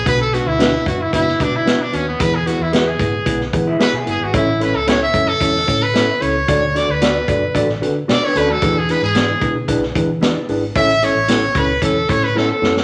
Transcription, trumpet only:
\new Staff \with { instrumentName = "Trumpet" } { \time 4/4 \key a \major \tempo 4 = 112 b'16 a'16 fis'16 e'8. fis'16 e'16 e'8 d'16 e'8 d'16 cis'16 b16 | b'16 gis'16 fis'16 e'16 fis'16 gis'4 r8. b'8 gis'16 fis'16 | e'8 b'16 a'16 cis''16 e''8 a'4 b'8. cis''8~ | cis''8 d''16 b'4. r8. d''16 cis''16 b'16 a'16~ |
a'16 gis'16 b'16 gis'4 r2 r16 | e''8 cis''4 b'8 a'8 cis''16 b'16 a'16 a'8 r16 | }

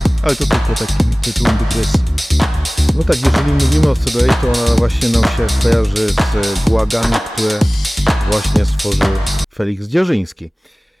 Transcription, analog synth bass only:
\new Staff \with { instrumentName = "Analog synth bass" } { \clef bass \time 4/4 \key c \dorian \tempo 4 = 127 r16 g,,16 r16 g,,16 r16 g,,16 r16 g,,16 r16 g,,16 r16 g,,16 r16 g,,16 g,,16 g,,16 | r16 d,16 r16 d,16 r16 d,16 r16 d,16 r16 d,16 r16 d,16 r16 d,16 d,16 d,16 | r16 c,16 r16 c,16 r16 c,16 r16 c,16 r16 c,16 r16 c,16 r16 c,16 c,16 c,16 | r16 f,,16 r16 f,,16 r16 f,,16 r16 f,,16 r16 f,,16 r16 f,,16 r4 |
r16 g,,16 r16 g,,16 r16 g,,16 r16 g,,16 r16 g,,16 r16 g,,16 r16 g,,16 g,,16 g,,16 | }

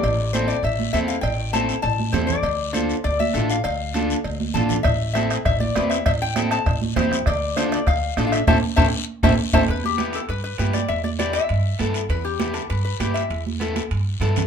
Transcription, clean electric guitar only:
\new Staff \with { instrumentName = "Clean electric guitar" } { \time 4/4 \key a \minor \tempo 4 = 199 r4 <c' e' a'>8 r4. <c' e' a'>8 r8 | r4 <c' e' a'>8 r4. <c' e' a'>8 r8 | r4 <d' f' a'>8 r4. <d' f' a'>8 r8 | r4 <d' f' a'>8 r4. <d' f' a'>8 r8 |
r4 <c' e' a'>8 r4. <c' e' b'>8 r8 | r4 <c' e' a'>8 r4. <c' e' g'>8 r8 | r4 <d' f' a'>8 r4. <d' f' a'>8 r8 | <c' e' a'>8 r8 <c' e' a'>8 r4 <c' e' a'>8 r8 <c' e' a'>8 |
r4 <b e' g'>8 r4. <b e' g'>8 r8 | r4 <b e' g'>8 r4. <b e' a'>8 r8 | r4 <b e' g'>8 r4. <b e' g'>8 r8 | r4 <b e' a'>8 r4. <b e' a'>8 r8 | }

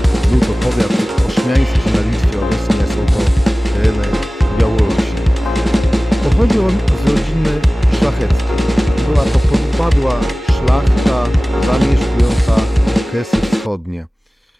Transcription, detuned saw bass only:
\new Staff \with { instrumentName = "Detuned saw bass" } { \clef bass \time 4/4 \key bes \minor \tempo 4 = 158 bes,,8 r8 bes,,4 r4 f,,8 r8 | bes,,4 bes,,4. bes,,4.~ | bes,,8 r8 bes,,4 bes,,8 f,,8 r8 f,,8 | bes,,4 bes,,4. bes,,4.~ |
bes,,8 r8 bes,,4 bes,,8 f,,4 f,,8 | bes,,4 bes,,4. bes,,4.~ | bes,,8 r8 bes,,4 bes,,8 f,,8 r8 f,,8 | bes,,4 bes,,4. bes,,4.~ |
bes,,8 r8 bes,,4 r4 f,,8 r8 | }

